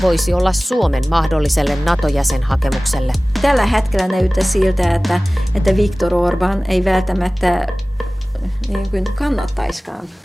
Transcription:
0.00 0.59 G1 loud
0.19 cross-stick medium
0.19 closed hi-hat medium
0.30 kick medium
0.40 closed hi-hat soft
0.61 open hi-hat medium
0.72 cross-stick medium
0.82 1.44 G1 medium
0.82 kick loud
0.93 cross-stick medium
1.03 closed hi-hat medium
1.24 cross-stick medium
1.46 2.28 G1 medium
1.46 kick medium
1.46 closed hi-hat medium
1.67 snare loud
1.88 closed hi-hat medium
1.99 cross-stick medium
2.09 closed hi-hat soft
2.30 2.50 G1 loud
2.30 cross-stick medium
2.30 open hi-hat medium
2.51 3.13 G1 medium
2.51 kick loud
2.62 cross-stick soft
2.72 snare medium
2.72 closed hi-hat medium
2.93 cross-stick medium
3.14 3.97 G1 loud
3.14 kick loud
3.14 closed hi-hat medium
3.36 snare loud
3.57 cross-stick medium
3.57 closed hi-hat medium
3.68 kick medium
3.78 closed hi-hat soft
3.99 open hi-hat loud
4.10 cross-stick medium
4.20 4.82 G1 medium
4.20 kick loud
4.31 cross-stick soft
4.41 snare medium
4.41 closed hi-hat medium
4.62 cross-stick medium
4.83 5.45 G2 medium
4.83 kick medium
4.83 closed hi-hat medium
5.05 snare loud
5.26 closed hi-hat medium
5.37 cross-stick medium
5.47 5.87 A1 loud
5.47 closed hi-hat soft
5.58 high tom medium
5.68 cross-stick soft
5.68 open hi-hat medium
5.68 mid tom medium
5.79 mid tom medium
5.89 9.73 G1 medium
6.00 cross-stick soft
6.10 closed hi-hat medium
6.31 cross-stick medium
6.52 closed hi-hat medium
6.95 cross-stick medium
6.95 closed hi-hat medium
7.16 closed hi-hat soft
7.37 closed hi-hat medium
7.48 cross-stick medium
7.69 cross-stick soft
7.79 closed hi-hat medium
8.00 cross-stick medium
8.21 closed hi-hat medium
8.64 closed hi-hat medium
8.75 cross-stick soft
8.85 closed hi-hat soft
9.06 cross-stick soft
9.06 closed hi-hat medium
9.38 cross-stick soft
9.48 closed hi-hat medium
9.69 cross-stick medium

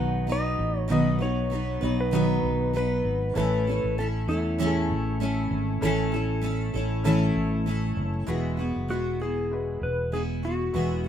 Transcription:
0.00 0.55 B1 medium
0.00 0.27 B2 medium
0.00 0.27 D#3 medium
0.00 0.26 F#3 medium
0.00 0.27 B3 medium
0.00 0.28 D#4 medium
0.00 0.89 D#4 medium
0.00 0.90 F#4 medium
0.00 0.28 B4 loud
0.00 0.91 B4 medium
0.00 0.32 F#5 loud
0.27 0.88 F#3 medium
0.27 0.88 B3 medium
0.27 0.88 D#4 medium
0.27 0.89 B4 medium
0.32 0.79 D#5 loud
0.59 0.87 A1 loud
0.79 0.91 C#5 loud
0.88 1.78 B1 loud
0.88 1.20 B2 medium
0.88 1.20 D#3 medium
0.88 1.20 F#3 medium
0.88 1.20 B3 medium
0.88 1.95 D#4 medium
0.88 1.19 D#4 medium
0.88 1.95 F#4 medium
0.88 1.17 B4 loud
0.88 1.96 B4 medium
0.92 1.22 D#5 loud
1.19 1.49 F#3 soft
1.19 1.50 B3 soft
1.19 1.51 D#4 soft
1.19 1.50 B4 soft
1.19 2.00 C#5 loud
1.50 1.81 F#3 medium
1.50 1.82 B3 medium
1.50 1.81 D#4 medium
1.50 1.80 B4 medium
1.81 2.40 B1 medium
1.81 2.11 F#3 soft
1.81 2.12 B3 medium
1.81 2.12 D#4 soft
1.81 2.12 B4 medium
2.00 2.76 B4 medium
2.11 2.74 B2 medium
2.11 2.74 D#3 medium
2.11 2.72 F#3 medium
2.11 2.73 B3 medium
2.11 3.18 D#4 medium
2.11 2.74 D#4 medium
2.11 3.18 F#4 medium
2.11 2.75 B4 loud
2.11 3.19 B4 medium
2.43 3.01 B1 medium
2.73 3.35 F#3 medium
2.73 3.36 B3 medium
2.73 3.36 D#4 medium
2.73 3.37 B4 medium
2.73 3.33 B4 loud
3.05 3.33 G#1 loud
3.34 3.80 A1 loud
3.34 3.66 A2 medium
3.34 3.67 E3 medium
3.34 3.67 A3 medium
3.34 4.40 C#4 medium
3.34 3.67 C#4 medium
3.34 4.41 E4 medium
3.34 3.67 E4 medium
3.34 4.41 A4 medium
3.34 3.66 A4 medium
3.34 3.94 B4 loud
3.67 3.97 A3 soft
3.67 3.98 C#4 soft
3.67 3.98 E4 soft
3.67 3.98 A4 medium
3.84 4.25 A1 medium
3.98 4.29 A3 medium
3.98 4.29 C#4 medium
3.98 4.28 E4 medium
3.98 4.07 A4 medium
3.98 4.27 A4 medium
4.28 4.91 E2 medium
4.28 4.58 A3 soft
4.28 4.59 C#4 soft
4.28 7.63 E4 medium
4.28 4.59 E4 medium
4.28 4.59 A4 medium
4.58 5.20 A2 medium
4.58 5.82 E3 medium
4.58 5.19 A3 loud
4.58 5.64 C#4 medium
4.58 5.20 C#4 medium
4.58 5.64 E4 medium
4.58 5.22 E4 loud
4.58 4.67 G#4 medium
4.58 5.21 A4 medium
4.67 5.68 A4 medium
4.90 5.47 A1 medium
5.20 5.82 A3 medium
5.20 5.82 C#4 medium
5.20 5.84 E4 medium
5.20 5.83 A4 medium
5.51 5.79 G#1 loud
5.81 6.70 A1 loud
5.81 6.13 A2 medium
5.81 6.13 E3 medium
5.81 6.13 A3 medium
5.81 6.87 C#4 medium
5.81 6.13 C#4 loud
5.81 6.87 E4 medium
5.81 6.12 E4 medium
5.81 6.87 A4 loud
5.81 6.11 A4 medium
6.12 6.40 A3 soft
6.12 6.41 C#4 soft
6.12 6.43 E4 medium
6.12 6.43 A4 medium
6.41 6.73 A3 medium
6.41 6.74 C#4 medium
6.41 6.74 E4 medium
6.41 6.72 A4 medium
6.74 7.32 A1 medium
6.74 7.04 A3 medium
6.74 7.04 C#4 soft
6.74 7.05 E4 medium
6.74 7.05 A4 medium
7.03 7.66 A2 medium
7.03 8.26 E3 medium
7.03 7.65 A3 medium
7.03 8.10 C#4 medium
7.03 7.66 C#4 medium
7.03 8.10 E4 medium
7.03 7.68 E4 loud
7.03 8.10 A4 loud
7.03 7.67 A4 loud
7.36 7.93 A1 loud
7.66 8.27 A3 medium
7.66 8.27 C#4 medium
7.66 8.28 E4 medium
7.66 8.28 A4 medium
7.97 8.25 F#1 loud
8.26 8.72 E1 medium
8.26 8.58 E3 medium
8.26 9.33 G#3 medium
8.26 8.58 G#3 medium
8.26 8.59 B3 medium
8.26 9.33 E4 medium
8.26 8.58 E4 medium
8.26 9.33 F#4 medium
8.26 8.56 F#4 medium
8.26 9.34 B4 medium
8.57 8.88 B3 soft
8.57 8.90 E4 soft
8.57 8.89 F#4 soft
8.76 8.90 F#1 medium
8.88 9.78 E1 medium
8.88 9.20 G#3 medium
8.88 9.20 B3 medium
8.88 9.20 E4 medium
8.88 9.22 F#4 medium
8.88 9.19 F#4 medium
9.20 10.13 B3 soft
9.20 10.13 E4 soft
9.20 10.14 F#4 soft
9.20 9.79 G#4 medium
9.51 10.57 G#3 medium
9.51 10.57 E4 medium
9.51 10.57 F#4 medium
9.51 10.58 B4 medium
9.81 10.70 E1 medium
9.81 10.14 B4 medium
10.12 10.43 G#3 medium
10.12 10.44 B3 medium
10.12 10.43 E4 medium
10.12 10.42 F#4 medium
10.12 10.22 G#4 loud
10.43 10.73 B3 soft
10.43 10.74 E4 soft
10.43 10.74 F#4 soft
10.43 11.07 F#4 medium
10.72 11.08 E1 medium
10.72 11.05 E3 medium
10.72 11.08 G#3 medium
10.72 11.05 G#3 medium
10.72 11.05 B3 medium
10.72 11.08 E4 medium
10.72 11.05 E4 medium
10.72 11.08 F#4 medium
10.72 11.03 F#4 medium
10.72 11.08 B4 medium
11.04 11.08 F#4 soft

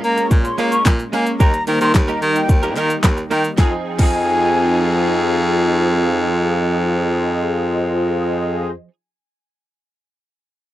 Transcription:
0.00 1.38 G#3 medium
0.00 3.54 A#3 medium
0.00 1.36 C#4 medium
0.00 0.27 A#5 medium
0.00 muted clean electric guitar stroke soft
0.00 open hi-hat medium
0.00 shaker medium
0.04 0.22 A#3 loud
0.17 0.70 C#4 medium
0.17 0.70 F4 medium
0.17 0.70 G#4 medium
0.17 0.71 A#4 medium
0.17 0.71 C#5 medium
0.17 muted clean electric guitar stroke medium
0.17 closed hi-hat medium
0.17 shaker medium
0.31 0.49 A#2 loud
0.31 muted clean electric guitar stroke medium
0.31 kick loud
0.31 shaker medium
0.44 0.56 C6 medium
0.44 muted clean electric guitar stroke medium
0.44 closed hi-hat medium
0.44 shaker medium
0.58 0.71 G#3 medium
0.58 0.76 A#3 loud
0.58 0.72 C#4 medium
0.58 0.71 F4 medium
0.58 0.71 A#4 medium
0.58 open hi-hat medium
0.58 shaker medium
0.72 0.83 G#3 soft
0.72 0.83 C#4 medium
0.72 0.82 F4 medium
0.72 0.82 A#4 medium
0.72 0.83 C#6 medium
0.72 closed hi-hat medium
0.72 shaker medium
0.86 1.03 A#2 loud
0.86 kick loud
0.86 snare loud
0.86 clap medium
0.86 clap loud
0.86 shaker medium
0.99 muted clean electric guitar stroke soft
0.99 closed hi-hat medium
0.99 shaker medium
1.13 1.26 G#3 medium
1.13 1.31 A#3 loud
1.13 1.26 C#4 medium
1.13 1.26 F4 medium
1.13 1.25 A#4 loud
1.13 1.24 G#5 medium
1.13 open hi-hat medium
1.13 shaker medium
1.27 muted clean electric guitar stroke soft
1.27 closed hi-hat medium
1.27 shaker medium
1.40 1.58 D#2 loud
1.40 3.56 G3 medium
1.40 1.53 A#3 medium
1.40 1.53 D#4 medium
1.40 3.56 D#4 loud
1.40 1.53 D#4 medium
1.40 1.53 G4 medium
1.40 1.53 A#4 medium
1.40 1.53 A#4 loud
1.40 1.53 D#5 medium
1.40 1.63 A#5 loud
1.40 kick loud
1.40 shaker medium
1.54 muted clean electric guitar stroke soft
1.54 closed hi-hat medium
1.54 shaker medium
1.67 1.76 D#3 loud
1.67 1.94 A#3 medium
1.67 1.78 A#3 medium
1.67 1.94 D#4 medium
1.67 1.78 D#4 medium
1.67 1.94 G4 medium
1.67 1.78 G4 medium
1.67 1.94 A#4 medium
1.67 1.78 A#4 medium
1.67 1.94 C5 medium
1.67 open hi-hat medium
1.67 shaker medium
1.81 1.90 D#3 loud
1.81 1.92 A#3 medium
1.81 1.92 D#4 medium
1.81 1.91 G4 medium
1.81 1.91 A#4 medium
1.81 1.93 C6 medium
1.81 closed hi-hat medium
1.81 shaker medium
1.95 2.12 D#2 loud
1.95 kick loud
1.95 snare medium
1.95 clap medium
1.95 clap loud
1.95 shaker medium
2.08 2.20 A#3 medium
2.08 2.21 D#4 medium
2.08 2.21 G4 medium
2.08 2.21 A#4 medium
2.08 2.20 A#5 medium
2.08 closed hi-hat soft
2.08 shaker soft
2.22 2.40 D#3 loud
2.22 2.75 A#3 medium
2.22 2.75 D#4 medium
2.22 2.75 G4 medium
2.22 2.75 A#4 medium
2.22 2.75 D#5 medium
2.22 muted clean electric guitar stroke soft
2.22 open hi-hat medium
2.22 shaker medium
2.35 2.74 G5 medium
2.35 muted clean electric guitar stroke soft
2.35 closed hi-hat medium
2.35 shaker medium
2.49 2.78 D#2 loud
2.49 muted clean electric guitar stroke soft
2.49 kick loud
2.49 shaker medium
2.63 2.74 A#3 medium
2.63 2.74 D#4 medium
2.63 2.73 G4 medium
2.63 2.73 A#4 medium
2.63 closed hi-hat medium
2.63 shaker medium
2.76 2.94 D#3 loud
2.76 2.90 A#3 medium
2.76 2.90 D#4 loud
2.76 2.89 G4 loud
2.76 2.89 A#4 loud
2.76 clap medium
2.76 open hi-hat medium
2.76 shaker medium
2.90 muted clean electric guitar stroke medium
2.90 closed hi-hat medium
2.90 shaker medium
3.03 3.21 D#2 loud
3.03 muted clean electric guitar stroke soft
3.03 kick loud
3.03 snare loud
3.03 clap loud
3.03 clap medium
3.03 shaker medium
3.17 muted clean electric guitar stroke soft
3.17 closed hi-hat medium
3.17 shaker medium
3.31 3.49 D#3 loud
3.31 3.44 A#3 medium
3.31 3.44 D#4 medium
3.31 3.44 G4 medium
3.31 3.43 A#4 medium
3.31 3.42 G5 medium
3.31 open hi-hat medium
3.31 shaker medium
3.44 muted clean electric guitar stroke soft
3.44 closed hi-hat medium
3.44 shaker medium
3.57 3.73 F2 loud
3.57 3.97 F3 medium
3.57 8.44 F3 medium
3.57 8.44 C4 medium
3.57 3.99 C4 medium
3.57 8.44 D#4 medium
3.57 4.01 D#4 loud
3.57 8.44 F4 medium
3.57 3.74 F4 medium
3.57 8.44 G#4 medium
3.57 3.73 G#4 medium
3.57 3.73 C5 medium
3.57 3.73 D#5 loud
3.57 3.73 G#5 medium
3.57 kick loud
3.57 snare medium
3.57 clap medium
3.62 4.02 G#4 loud
3.98 8.71 F2 loud
3.98 8.88 F3 medium
3.98 8.90 C4 medium
3.98 8.91 D#4 loud
3.98 8.71 F4 medium
3.98 8.71 G#4 medium
3.98 8.71 C5 medium
3.98 8.71 D#5 loud
3.98 5.18 G#5 loud
3.98 kick loud
3.98 clap medium
3.98 crash medium
4.03 8.93 G#4 loud

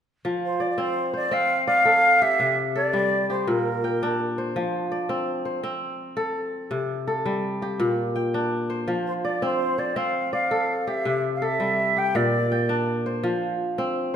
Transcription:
0.25 2.45 F3 medium
0.45 0.63 C5 medium
0.60 1.67 D5 medium
0.60 0.70 D5 medium
0.70 0.81 D5 medium
0.78 1.31 C4 medium
0.78 1.15 C5 medium
1.14 2.32 C5 medium
1.14 1.34 D5 medium
1.31 3.11 C4 medium
1.31 1.67 F5 medium
1.67 2.78 D5 medium
1.67 2.23 F5 medium
1.85 2.75 A4 medium
2.22 3.29 G4 medium
2.22 2.58 E5 loud
2.40 3.53 C3 medium
2.76 3.53 A4 medium
2.76 3.26 D5 medium
2.93 3.52 G3 medium
3.30 4.71 G4 medium
3.30 3.50 C5 medium
3.47 4.60 A#2 medium
3.47 4.20 A#4 medium
3.84 4.77 G5 medium
4.03 5.71 D4 medium
4.38 5.45 C5 medium
4.56 6.77 F3 medium
4.92 6.02 D5 medium
5.09 5.63 C4 medium
5.45 6.64 C5 medium
5.63 7.43 C4 medium
6.17 7.07 A4 medium
6.71 7.85 C3 medium
7.07 7.86 A4 medium
7.26 7.85 G3 medium
7.62 9.03 G4 medium
7.80 8.94 A#2 medium
8.16 9.09 G5 medium
8.34 10.02 D4 medium
8.70 9.78 C5 medium
8.88 11.11 F3 medium
9.07 9.13 C5 medium
9.25 10.32 D5 medium
9.25 9.45 D5 medium
9.42 9.96 C4 medium
9.42 9.81 C5 medium
9.78 10.97 C5 medium
9.78 9.98 D5 medium
9.96 11.76 C4 medium
9.96 10.33 F5 medium
10.33 11.44 D5 medium
10.33 10.90 F5 medium
10.51 11.41 A4 medium
10.87 11.96 G4 medium
10.87 11.25 E5 medium
11.05 12.20 C3 medium
11.35 11.46 F5 medium
11.42 12.21 A4 medium
11.42 12.00 E5 medium
11.60 12.20 G3 medium
11.97 13.38 G4 medium
11.97 12.17 G5 medium
12.15 13.29 A#2 medium
12.15 12.88 D5 medium
12.52 13.45 G5 medium
12.69 14.16 D4 medium
13.06 14.14 C5 medium
13.23 14.16 F3 medium
13.78 14.16 C4 medium

